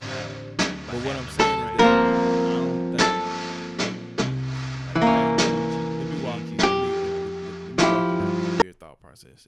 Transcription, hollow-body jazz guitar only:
Already playing: D3 G3 C4 F4 C5
1.40 A4
1.79 F3 A#3 A#4
1.84 C4
3.01 A4
4.96 E3
5.02 A#3
5.07 C#4
6.63 G4
7.78 F3 E4
7.83 G4

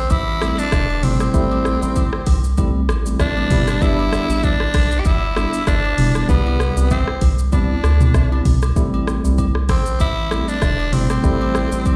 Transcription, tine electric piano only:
0.41 G3 A3 C4 E4
1.03 G3 A3 C4 E4
1.34 G3 A3 C4 E4
1.82 G3 A3 C4 E4
2.58 G3 A3 C4 E4
3.05 G3 A3 C4 E4
3.36 G3 A3 C4 E4
3.50 G3 B3 D4 E4
3.81 G3 B3 D4 E4
4.29 G3 B3 D4 E4
5.36 G3 B3 D4 E4
5.98 G3 B3 D4 E4
6.29 C3 G3 B3 E4
6.77 G3 B3 C4 E4
7.52 G3 B3 C4 E4
8.00 G3 B3 C4 E4
8.31 G3 B3 C4 E4
8.76 G3 A3 C4 E4
9.24 G3 A3 C4 E4
10.31 G3 A3 C4 E4
10.93 G3 A3 C4 E4
11.23 G3 A3 C4 E4
11.71 G3 A3 C4 E4

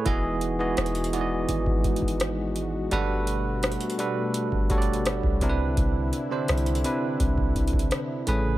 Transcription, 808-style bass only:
0.06 E1
0.78 E1
1.49 G#1
2.92 G1
4.52 G1
5.24 C2
5.77 C2
6.49 C2
7.20 C2
8.28 A1

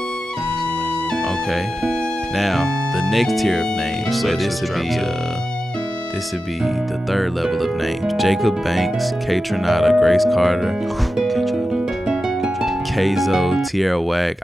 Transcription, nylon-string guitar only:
Already playing: B3 F#4
0.37 E3
1.11 B3 E4
1.82 B3 E4
2.53 C#3
3.27 A3 E4
4.06 C3 A#3 G4
4.89 B2
5.74 G#3 E4
6.60 B2 F#3 D#4
7.44 E2 B4
7.64 G#4
7.82 E4
8.02 G#3
8.19 G#5
8.39 G#4
8.56 E4
8.75 G#3 F#5
8.93 B2 E5
9.12 G#4
9.31 E4
9.49 G#3
9.68 G#2 D#5
9.87 B3
10.06 E4
10.25 B3
10.44 C#5
10.62 G#3
10.80 E4
10.99 B3
11.17 G#3 B4
11.35 B3
11.53 E4
11.71 B3
11.88 F#2 C#5
12.06 C#4 E5
12.24 F#4 F#5
12.43 C#4 G#5
12.61 A5
12.80 C#3
12.97 F#4
13.16 C#4 G#5
13.33 C#3 F#5
13.51 C#4

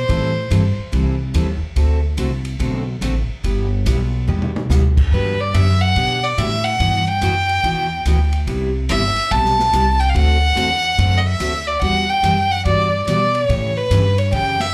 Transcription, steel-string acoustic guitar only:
0.08 E3 G3 C4 E4 A4
0.50 E3 G3 C4 E4 A4
0.92 E3 G3 C4 E4 A4
1.34 E3 G3 C4 E4 A4
1.76 D3 A3 C4 F#4 A4
2.17 D3 A3 C4 F#4 A4
2.59 D3 A3 C4 F#4 A4
3.01 D3 A3 C4 F#4 A4
3.43 G3 B3 E4 G4
3.86 G3 B3 E4 G4
4.27 G3 B3 E4 G4
4.70 G3 B3 E4 G4
5.13 D3 F#3 B3 D4 G4
5.54 D3 F#3 B3 D4 G4
5.96 D3 F#3 B3 D4 G4
6.38 D3 F#3 B3 D4 G4
6.80 B2 E3 B3 E4 F#4
7.21 B2 E3 B3 E4 F#4
7.64 B2 E3 B3 E4 F#4
8.06 B2 E3 B3 E4 F#4
8.47 C3 G3 B3 E4 G4
8.89 C3 G3 B3 E4 G4
9.30 C3 G3 B3 E4 G4
9.73 C3 G3 B3 E4 G4
10.14 D3 A3 C4 F#4 A4
10.55 D3 A3 C4 F#4 A4
10.98 D3 A3 C4 F#4 A4
11.40 D3 A3 C4 F#4 A4
11.81 E3 G3 B3 F#4
12.23 E3 G3 B3 F#4
12.65 E3 G3 B3 F#4
13.07 E3 G3 B3 F#4
13.49 C#3 E3 A3 C#4 G4
13.91 C#3 E3 A3 C#4 G4
14.33 C#3 E3 A3 C#4 G4

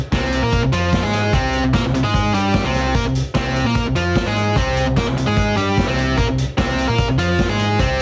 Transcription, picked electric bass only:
0.12 C2
0.43 A#2
0.62 C2
0.73 F2
1.04 G#2
1.33 C2
1.63 C2
1.74 A#2
1.84 C2
1.93 C2
2.04 G#2
2.34 G2
2.64 C2
2.94 A#2
3.04 C2
3.35 C2
3.64 A#2
3.85 C2
3.95 F2
4.25 G#2
4.56 C2
4.86 C2
4.96 A#2
5.07 C2
5.17 C2
5.27 G#2
5.57 G2
5.88 C2
6.17 A#2
6.28 C2
6.58 C2
6.89 A#2
7.09 C2
7.18 F2
7.48 G#2
7.79 C2

